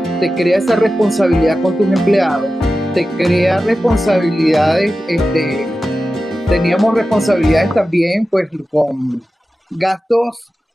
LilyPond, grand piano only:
\new Staff \with { instrumentName = "Grand piano" } { \time 4/4 \key g \minor \tempo 4 = 93 <c' g' a' f''>4 r4 <c' g' a' f''>4. r8 | <d' g' bes' f''>4. r8 <d' g' bes' f''>4. r8 | <c' g' bes' ees''>4. r8 <c' g' bes' ees''>4. <d' g' bes' f''>8 | r1 | }